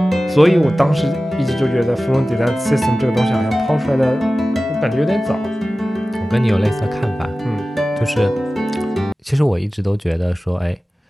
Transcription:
Already playing: D3 F#3 D4 F#4
0.12 D4 C5
0.29 F#4
0.45 E3 B4
0.63 G3
0.80 E4
0.98 G3
1.14 E4
1.31 G3
1.48 E4 G4
1.64 G3
1.82 E4
1.98 G3
2.14 E4
2.31 G3
2.47 C3 C5
2.65 A3
2.82 E4 A5
3.00 A4
3.17 A3 G5
3.34 E4
3.51 C4 F#5
3.68 A3
3.85 E4
4.03 A4
4.21 A3
4.38 E4
4.56 C#3 E5
4.74 A3
4.91 G4
5.09 A4
5.26 A3
5.44 G4
5.61 G3
5.78 A3
5.95 G4
6.13 A4
6.30 A3
6.48 G4
6.65 D3 G4
6.83 B3
7.03 G4
7.21 B3
7.39 D4
7.58 G4
7.77 D3 D5
7.96 C4
8.16 F#4 B4
8.36 C4
8.56 A3 A4
8.76 F#4
8.96 G2 G4

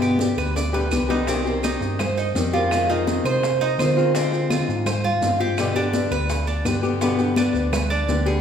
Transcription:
Already playing: G2 B2 D3 G3 B3 G4
0.02 G4, high bongo, maracas
0.19 D3 G3 B3 G4, high bongo, high conga, maracas
0.37 D2 B4, high bongo, claves, maracas
0.55 D5, muted nylon-string guitar stroke, high bongo, high conga, maracas
0.73 D3 G3 B3 G4 B4, high bongo, high conga, maracas
0.91 C2 D3 G3 B3 G4, low bongo, high conga, claves, maracas
1.09 D3 G3 B3 D#4 G4, low bongo, maracas
1.27 C3 D#3 G3 C4 G4, high bongo, high conga, maracas
1.45 D#3 G3 C4 G4, high bongo, high conga, maracas
1.63 D#3 G3 C4 D#4 G4, high bongo, high conga, claves, maracas
1.81 G2, high bongo, maracas
1.99 C5, muted nylon-string guitar stroke, high bongo, high conga, low conga, claves, maracas
2.17 D#4, high bongo, high conga, maracas
2.34 F2 D#3 G3 C4 G4, high bongo, low bongo, high conga, maracas
2.53 D#3 G3 C4 F4 G4, high conga, maracas
2.71 C3 D#3 G#3 C4 F4, high bongo, high conga, claves, maracas
2.89 D#3 G#3 C4 D#4 F4, high bongo, high conga, maracas
3.07 D#3 G#3 C4 F4, high bongo, high conga, maracas
3.25 C3 C5, high bongo, claves, maracas
3.43 muted nylon-string guitar stroke, high bongo, high conga, maracas
3.61 D#4, high bongo, high conga, maracas
3.78 D3 D#3 G#3 C4 F4 C5, high bongo, low bongo, high conga, claves, maracas
3.97 D#3 G#3 C4 F4, maracas
4.15 D3 G#3 C4 F4, high bongo, maracas
4.32 G#3 C4 F4, high bongo, high conga, maracas
4.50 D3 G#3 C4 F4, high bongo, high conga, claves, maracas
4.68 G#2, high bongo, maracas
4.86 C5, muted nylon-string guitar stroke, high bongo, high conga, low conga, claves, maracas
5.04 F4, high bongo, high conga, low conga, maracas
5.22 G2 D3 G#3 C4 F4, high bongo, low bongo, high conga, maracas
5.40 G#3 C4 F4 G4, high conga, maracas
5.58 B2 D3 G3 B3 G4, high bongo, high conga, claves, maracas
5.76 D3 G3 B3 D4 G4, high bongo, high conga, maracas
5.93 D3 G3 B3 G4, high bongo, high conga, maracas
6.11 D2 B4, high bongo, claves, maracas
6.29 muted nylon-string guitar stroke, high bongo, high conga, maracas
6.47 D4, high bongo, high conga, maracas
6.65 G2 D3 G3 B3 G4 B4, high bongo, low bongo, high conga, claves, maracas
6.83 D3 G3 B3 G4, high conga, maracas
7.01 B2 D3 G3 B3 G4, high bongo, high conga, maracas
7.19 D3 G3 B3 G4, high bongo, high conga, maracas
7.36 D3 G3 B3 D4 G4, high bongo, high conga, claves, maracas
7.54 D2, high bongo, maracas
7.72 B4, muted nylon-string guitar stroke, high bongo, high conga, low conga, claves, maracas
7.90 D4, high bongo, high conga, maracas
8.08 D2 D3 G3 B3 G4, high bongo, low bongo, high conga, maracas
8.26 D3 G3 B3 G4 G#4, high conga, maracas

